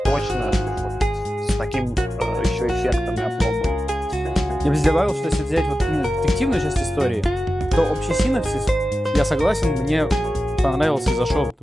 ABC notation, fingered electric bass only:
X:1
M:4/4
L:1/8
Q:"Swing 16ths" 1/4=125
K:Gblyd
V:1 name="Fingered electric bass" clef=bass
A,,, A,,, A,,, A,,, A,,, A,, A,,, A,,, | B,,, B,,, B,,, B,,, B,,, B,, B,,, D,,- | D,, D,, D,, D,, D,, D, D,, D,, | G,,, G,,, G,,, G,,, G,,, G,, G,,, G,,, |
A,,, A,,, A,,, A,,, A,,, A,, A,,, A,,, | B,,, B,,, B,,, B,,, B,,, B,, B,,, D,, |]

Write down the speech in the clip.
точно, вот с таким э, еще эффектом и опломбом. Я бы здесь добавил, что если взять вот именно детективную часть истории, то общий синапсис, я согласен, мне понравился и зашел, это